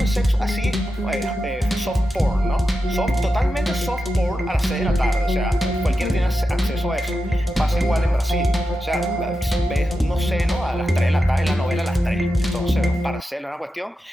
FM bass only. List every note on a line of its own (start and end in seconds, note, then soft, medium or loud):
0.00 1.48 G#1 medium
1.47 2.16 A#1 loud
2.20 3.02 F#1 loud
3.08 4.56 A#1 medium
4.54 4.84 F#1 loud
4.88 5.63 F#1 medium
5.61 6.06 C#2 medium
6.10 7.53 A#1 loud
7.56 7.76 G#1 loud
7.81 9.28 A#1 medium
9.27 9.97 C2 medium
10.00 10.83 C#2 loud
10.88 12.36 F2 medium
12.35 12.65 C#2 medium
12.69 12.93 C#2 medium